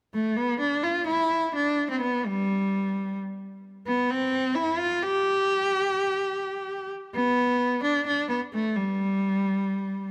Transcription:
0.14 A3
0.37 B3
0.60 D4
0.83 F4
1.07 E4
1.55 D4
1.91 C4
2.01 B3
2.26 G3
3.87 B3
4.10 C4
4.55 E4
4.79 F4
5.03 G4
7.15 B3
7.84 D4
8.07 D4
8.29 B3
8.53 A3
8.76 G3

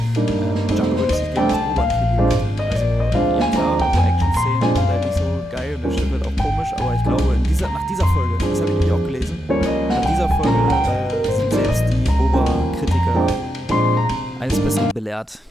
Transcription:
Already playing: A#2
0.15 G3 A#3 D4 D#4, ride
0.28 G2, ride
0.55 snare
0.69 F2 G3 A3 C4 D#4, ride
0.82 snare
0.96 C5, snare
1.09 D#2 D#5, hi-hat pedal, ride
1.35 G3 A3 C4 D4 G5, ride
1.48 C2 G#5, hi-hat pedal, ride
1.53 A5
1.76 F5, kick, ride
1.90 A#1, ride
2.18 F3 G#3 C4 D4
2.30 G#1, hi-hat pedal, ride
2.57 D#5, ride
2.71 A#1, ride
2.75 D5
3.00 D#5
3.12 D2 F3 G#3 C4 D4 F5, ride
3.39 G#5, snare
3.53 D#2 F3 G#3 C4 D4 A#5, snare, hi-hat pedal, ride
3.79 G5, kick, ride
3.93 F2, snare, hi-hat pedal, ride
3.97 G#5
4.20 A#5, kick, ride
4.34 A#2 C6, ride
4.61 F3 G#3 C4 D4 G#5, snare, ride
4.75 F#2 F5, hi-hat pedal, ride
4.91 D5
5.02 D5, ride
5.15 F2, ride
5.42 muted upright bass stroke
5.56 D#2, ride
5.83 F3 G3 A#3 C#4
5.97 C#2, hi-hat pedal, ride
6.24 ride
6.37 G#1 G5, ride
6.64 muted upright bass stroke
6.78 A#1 G#5, ride
7.05 F3 G#3 C4 D4
7.18 C2, hi-hat pedal, ride
7.45 kick, ride
7.59 D2, ride
7.64 A#5
8.00 F2 C6, ride
8.40 G2 F3 C4 D4 G#4, hi-hat pedal, ride
8.67 ride
8.80 F2, ride
9.06 muted upright bass stroke
9.20 D#2, ride
9.49 F3 G3 A#3 C#4 C#5
9.61 C#2, hi-hat pedal, ride
9.66 D#5
9.89 F#5, snare
10.02 C2 G5, ride
10.30 G#5, kick
10.43 A#1 F3 G3 A#3 C#4 A#5, snare, ride
10.68 F#5, muted upright bass stroke, kick, ride
10.72 G5
10.83 G1, hi-hat pedal
10.88 D#5
11.10 A#4, ride
11.24 G#1, hi-hat pedal, ride
11.28 C5
11.38 snare
11.51 F3 G3 A#3 D#4 D5, snare, ride
11.64 A#1, ride
11.68 D#5
11.91 ride
12.06 C#2 A#5, hi-hat pedal, ride
12.33 F3 G3 A#3 C#4 G5
12.46 D#2, ride
12.73 muted upright bass stroke
12.87 F2, ride
12.91 A#5
13.14 F3 G#3 C4 D4 G5
13.28 C3, hi-hat pedal, ride
13.55 ride
13.69 A#2 F3 G#3 C4 D4 C6, ride
13.97 A#5
14.09 C3, ride
14.49 G#2 D#3 G3 A#3 D4, hi-hat pedal, ride
14.76 F5, snare, ride

